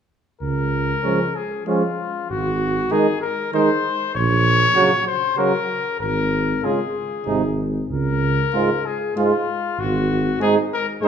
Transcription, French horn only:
1.04 G#3
1.67 G#3
2.91 G#3
3.53 G#3
4.76 F#3
5.38 F#3
6.65 G#3
7.27 G#3
8.54 G#3
9.16 G#3
10.40 G#3
11.02 G#3

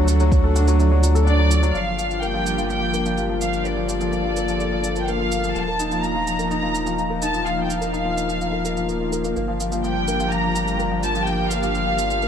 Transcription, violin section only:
1.27 D5
1.74 F5
2.21 G5
2.69 G5
3.41 F5
3.65 D5
3.89 D5
5.01 G5
5.08 F5
5.56 A5
6.03 A#5
6.51 A#5
7.22 A5
7.46 F5
7.63 G5
7.70 F5
9.84 G5
10.32 A#5
11.03 A5
11.27 G5
11.50 F5

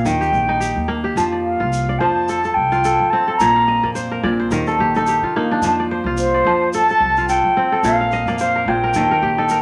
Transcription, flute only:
0.06 G5
1.45 F5
1.99 A5
2.54 G5
3.10 A5
3.37 A#5
6.17 C5
6.74 A5
7.29 G5
7.85 F5
8.39 F5
8.69 G5

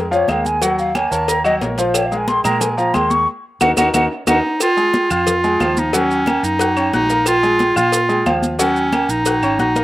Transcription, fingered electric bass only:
Already playing: F2
0.28 D#2
1.12 D#2
1.62 A#1
2.44 A#2
2.94 D#2
3.61 D#2
3.77 D#2
3.94 D#2
4.27 D#2
5.11 F2
5.61 D#2
6.43 F#2
6.93 A#1
7.76 A#2
8.26 D#2
9.09 A#1
9.42 G#1
9.59 A#1

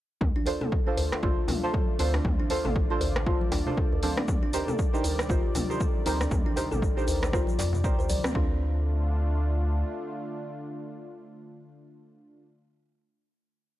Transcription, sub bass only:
0.21 D2
1.23 A1
1.99 D2
2.25 D2
2.65 A1
4.28 D2
5.30 A1
6.06 D2
6.31 D2
6.72 A1
7.59 F2
7.84 A1
8.09 D2
8.35 D2

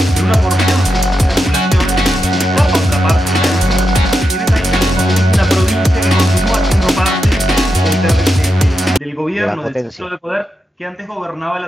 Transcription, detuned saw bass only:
Already playing: F#2
0.85 F#1
1.72 F#1
2.23 F#2
3.61 G1
4.47 F#1
4.99 F#2
6.37 F#1
7.23 F#1
7.75 F#2

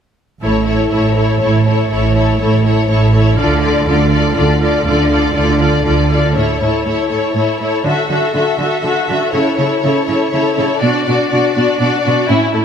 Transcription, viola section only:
0.42 E4
0.64 E4
0.92 E4
1.17 E4
1.42 E4
1.69 E4
1.92 E4
2.16 E4
2.41 E4
2.66 E4
2.91 E4
3.16 E4
3.39 F4
3.64 F4
3.88 F4
4.11 F4
4.36 F4
4.61 F4
4.86 F4
5.12 F4
5.35 F4
5.60 F4
5.86 F4
6.10 F4
6.35 E4
6.63 E4
6.89 E4
7.12 E4
7.38 E4
7.62 E4
7.86 F#4
8.10 F#4
8.34 F#4
8.60 F#4
8.87 F#4
9.11 F#4
9.33 E4
9.57 E4
9.83 E4
10.07 E4
10.32 E4
10.56 E4
10.81 D4
11.08 D4
11.32 D4
11.56 D4
11.80 D4
12.04 D4
12.29 E4
12.55 E4

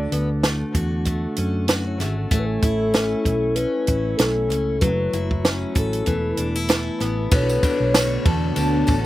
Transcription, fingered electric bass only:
0.12 D2
0.75 E2
1.38 F#2
2.00 G#1
2.32 A1
2.63 A1
3.26 B1
3.88 A1
4.20 B1
4.51 C#2
4.82 F#1
5.13 F#1
5.76 A1
6.08 E1
6.38 E1
7.01 A1
7.32 B1
7.80 B1
8.26 E2
8.57 D2
8.89 A1

